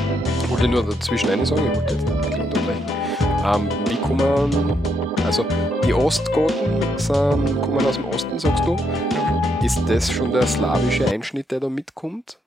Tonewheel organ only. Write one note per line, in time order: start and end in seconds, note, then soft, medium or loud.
0.00 0.24 E5 medium
0.09 0.58 G3 medium
0.09 0.58 B3 medium
0.09 0.59 C4 medium
0.09 0.59 E4 medium
0.25 0.56 A5 medium
1.22 1.74 G#3 medium
1.22 1.75 B3 medium
1.22 1.75 D4 medium
1.22 1.75 G4 medium
2.05 2.66 G#3 medium
2.05 2.66 B3 medium
2.05 2.67 D4 medium
2.05 2.67 E4 medium
3.05 3.14 G#3 medium
3.05 3.15 B3 medium
3.05 3.15 D4 medium
3.05 3.15 G4 medium
3.20 3.41 G#3 medium
3.20 3.41 B3 medium
3.20 3.42 D4 medium
3.20 3.42 G4 medium
3.53 4.14 G#3 medium
3.53 4.14 B3 medium
3.53 4.14 D4 medium
3.53 4.15 G4 medium
4.52 4.73 G#3 medium
4.52 4.73 B3 medium
4.52 4.73 D4 medium
4.52 4.74 G4 loud
4.84 5.15 G#3 medium
4.84 5.15 B3 medium
4.84 5.15 D4 medium
4.84 5.15 G4 medium
5.34 5.83 G#3 medium
5.34 5.83 B3 medium
5.34 5.83 D4 medium
5.34 5.83 G4 medium
6.48 6.99 A3 medium
6.48 6.99 C4 medium
6.48 7.00 E4 medium
6.48 7.00 G4 medium
7.31 7.91 A3 medium
7.31 7.91 C4 medium
7.31 7.92 E4 medium
7.31 7.92 G4 loud
8.29 8.39 B3 medium
8.29 8.39 C4 medium
8.29 8.39 E4 medium
8.29 8.40 G4 medium
8.45 8.66 G#3 medium
8.45 8.66 B3 medium
8.45 8.66 D4 medium
8.45 8.67 G4 medium
8.78 9.38 G#3 medium
8.78 9.39 B3 medium
8.78 9.39 D4 medium
8.78 9.39 G4 medium
9.76 9.97 G#3 medium
9.76 9.97 B3 medium
9.76 9.97 D4 medium
9.76 9.98 G4 medium
10.09 10.39 G#3 medium
10.09 10.39 B3 medium
10.09 10.40 D4 medium
10.09 10.40 G4 loud
10.58 11.06 G#3 medium
10.58 11.07 B3 medium
10.58 11.07 D4 medium
10.58 11.07 G4 medium